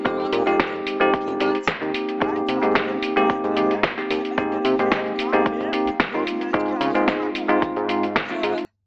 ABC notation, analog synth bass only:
X:1
M:4/4
L:1/16
Q:1/4=111
K:Ab
V:1 name="Analog synth bass" clef=bass
F,, z B,, F,,3 z F,, z F,,, C,, z2 E,, z2 | A,, z C, A,,3 z A,, A,, A,,3 A,,, z E,, z | A,, z C, A,,3 z A,, z A,,, z3 E,, z2 | A,, z D, A,,3 z A,, z A,,3 A,,, z A,, z |]